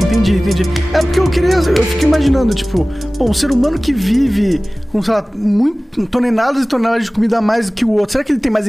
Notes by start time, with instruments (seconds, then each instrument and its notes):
Already playing: analog synth bass A#1, string section A#2 A#3 F4 D5, grand piano F3 A#3 F4
0.01 grand piano D5, closed hi-hat
0.14 closed hi-hat
0.25 analog synth bass D2, string section D3, grand piano F3, kick, closed hi-hat
0.51 closed hi-hat
0.64 closed hi-hat
0.75 string section A3, grand piano F4, finger snap, kick, closed hi-hat
1.01 grand piano F4, closed hi-hat
1.14 closed hi-hat
1.26 grand piano F3, kick, closed hi-hat
1.51 closed hi-hat
1.64 closed hi-hat
1.76 grand piano A4, finger snap, kick, closed hi-hat
2.01 grand piano D4, closed hi-hat
2.14 closed hi-hat
2.26 analog synth bass G1, grand piano G3, kick, closed hi-hat
2.52 closed hi-hat
2.64 closed hi-hat
2.77 grand piano D4, kick, closed hi-hat
3.01 grand piano D4, closed hi-hat
3.14 closed hi-hat
3.26 grand piano G3, kick, closed hi-hat
3.52 closed hi-hat
3.64 closed hi-hat
3.77 grand piano A3, kick, closed hi-hat
4.01 grand piano A4, closed hi-hat
4.14 closed hi-hat
4.26 grand piano G3, kick, closed hi-hat
4.51 closed hi-hat
4.64 closed hi-hat
4.76 grand piano D4, kick, closed hi-hat
5.01 grand piano D4, closed hi-hat
5.14 closed hi-hat
5.26 grand piano G3, kick, closed hi-hat
5.51 closed hi-hat
5.64 closed hi-hat
5.76 grand piano A3, kick, closed hi-hat
6.01 grand piano A4, closed hi-hat
6.14 closed hi-hat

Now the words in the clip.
Entendi, entendi. É porque eu queria. Eu fiquei imaginando, tipo, pô, um ser humano que vive com, sei lá, muito, toneladas e toneladas de comida a mais do que o outro, será que ele tem mais